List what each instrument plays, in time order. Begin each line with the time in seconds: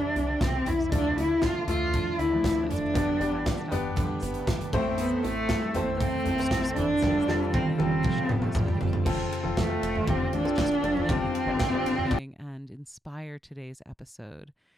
Already playing: grand piano C3 G3 D4 E4 G4 C5, cello D4, analog synth pad G4 E5 C6 D6
0.16 analog synth bass C2, closed hi-hat
0.41 analog synth bass C2, cello C4, kick, snare, closed hi-hat
0.66 analog synth bass C2, cello E4, closed hi-hat, floor tom
0.92 analog synth bass D2, grand piano D3 A3 E4 F4 D5, steel-string acoustic guitar D3 F3 D4 E4 A4, analog synth pad F3 A5, cello D4, kick, closed hi-hat
1.17 analog synth bass D2, steel-string acoustic guitar D4 E4 A4, cello E4, closed hi-hat
1.42 steel-string acoustic guitar F3 D4 E4 A4, cello F4, kick, snare, closed hi-hat
1.68 analog synth bass D2, grand piano A3 F4 A4 E5, steel-string acoustic guitar D4 E4 A4, cello F4, closed hi-hat, floor tom
1.93 steel-string acoustic guitar D3 F3 D4 E4 A4, kick, closed hi-hat
2.19 analog synth bass D2, steel-string acoustic guitar D4 E4 A4, cello E4, closed hi-hat
2.32 grand piano F3 A3 E4 D5
2.44 analog synth bass D2, steel-string acoustic guitar F3 D4 E4 A4, kick, snare, closed hi-hat
2.69 analog synth bass F1, cello D4, steel-string acoustic guitar D4 E4 A4, closed hi-hat, floor tom
2.94 analog synth bass G1, grand piano G2 B3 D4 G4 D5, steel-string acoustic guitar G2 D3 G3 B3 D4 B4, analog synth pad G4 D5 B5, kick, closed hi-hat
3.20 analog synth bass G1, steel-string acoustic guitar G3 B3 D4 B4, grand piano B3 D4 G4 D5, closed hi-hat
3.46 steel-string acoustic guitar G3 B3 D4 B4, kick, snare, closed hi-hat
3.71 analog synth bass G1, steel-string acoustic guitar G3 B3 D4 B4, grand piano B3 D4 G4 D5, closed hi-hat, floor tom
3.96 steel-string acoustic guitar G2 D3 G3 B3 D4 B4, kick, closed hi-hat
4.22 analog synth bass G1, steel-string acoustic guitar G3 B3 D4 B4, closed hi-hat
4.34 closed hi-hat
4.47 analog synth bass G1, steel-string acoustic guitar G3 B3 D4 B4, kick, snare, closed hi-hat
4.61 closed hi-hat
4.72 analog synth bass A1, grand piano A2 A3 C4 E4 C5, steel-string acoustic guitar A3 C4 E4 A4, analog synth pad A4 E5 E6, kick, floor tom, crash
4.98 steel-string acoustic guitar A2 E3 A3 C4 E4 A4, cello B3, closed hi-hat
5.16 cello B3
5.23 analog synth bass A1, cello A3, steel-string acoustic guitar A3 C4 E4 A4, closed hi-hat
5.49 steel-string acoustic guitar A3 C4 E4 A4, kick, snare, closed hi-hat
5.74 analog synth bass A1, grand piano A3 C4 E4 C5, steel-string acoustic guitar A3 C4 E4 A4, closed hi-hat, floor tom
6.00 steel-string acoustic guitar A2 E3 A3 C4 E4 A4, cello C4, kick, closed hi-hat
6.25 analog synth bass A1, steel-string acoustic guitar A3 C4 E4 A4, closed hi-hat, floor tom
6.38 grand piano A3 C4 E4 C5, closed hi-hat
6.51 analog synth bass A1, steel-string acoustic guitar A3 C4 E4 A4, kick, snare, closed hi-hat
6.76 analog synth bass G1, steel-string acoustic guitar A3 C4 E4 A4, cello D4, closed hi-hat, floor tom
7.02 analog synth bass F1, steel-string acoustic guitar F3 A3 C4 F4 G4, grand piano G3 C4 F4 A4, analog synth pad A4 F5 G5, kick, snare
7.27 analog synth bass F1, grand piano G3 C4 F4 A4, steel-string acoustic guitar C4 F4 G4, snare
7.53 steel-string acoustic guitar A3 C4 F4 G4, cello C4, kick, high tom
7.78 analog synth bass F1, grand piano G3 C4 F4 A4, cello C4, steel-string acoustic guitar C4 F4 G4, high tom
8.03 steel-string acoustic guitar F3 A3 C4 F4 G4, kick, mid tom
8.17 mid tom
8.29 analog synth bass F1, cello B3, steel-string acoustic guitar C4 F4 G4, mid tom
8.42 cello A3, mid tom
8.55 analog synth bass F1, cello G3, steel-string acoustic guitar A3 C4 F4 G4, kick, mid tom
8.68 floor tom
8.81 analog synth bass G1, steel-string acoustic guitar C4 F4 G4, floor tom
8.93 floor tom
9.05 analog synth bass F1, grand piano C4 F4 A4, analog synth pad A4 C5 F5 C6, kick, crash
9.33 ride
9.43 analog synth bass F1, grand piano C4 F4 A4
9.57 analog synth bass F1, cello A3, kick, snare, ride
9.69 grand piano C4 F4 A4
9.83 analog synth bass F1, ride
9.96 floor tom
10.07 analog synth bass F1, grand piano C4 F4 G4, cello C4, kick, ride
10.32 analog synth bass A1, cello D4, ride
10.44 grand piano C4 F4 A4, ride
10.58 analog synth bass F1, kick, snare, ride
10.71 ride
10.83 analog synth bass F1, grand piano C4 F4 A4, ride
10.97 floor tom
11.08 analog synth bass G1, grand piano G2 C4 D4 F4 G4 D5, cello C4, analog synth pad G4 D5, kick, ride
11.35 ride
11.46 analog synth bass G1, grand piano C4 D4 F4 G4 D5
11.59 analog synth bass G1, kick, snare, ride
11.73 grand piano C4 D4 F4 G4 D5
11.84 analog synth bass G1, ride
11.98 floor tom
12.10 analog synth bass G1, grand piano C4 D4 F4 G4 D5, kick, ride